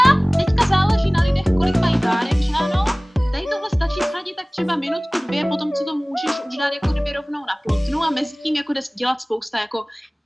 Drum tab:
CC |------------------------------------------------|x-----------------------------------------------|------------------------------------------------|------------------x-----------------------------|
HH |x-----x-----x-----x-----x-----x-----x-----x-----|------------------------------------------------|------------------------------------------------|------------------------------------------------|
CP |------------x-----------------------------------|------------x-----------------------x-----------|------------x-----------------------x-----------|------------------------------------------------|
SD |------------o-----------------------o-o-o-o-o-o-|------------o-----------------------o-----------|------------o-----------------------o-----------|o-----------------------------------------------|
BD |---------o--------o-----o-----o-----------------|o--------o--------o-----------o-----------------|------------------------------------------------|o-----------------o-----------------------------|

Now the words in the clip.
teďka záleží na lidech, kolik mají várek, že ano? Tady tohle stačí schladit tak třeba minutku, dvě, potom co to můžeš už dát jako kdyby rovnou na plotnu a mezi tím jako jde dělat spousta jako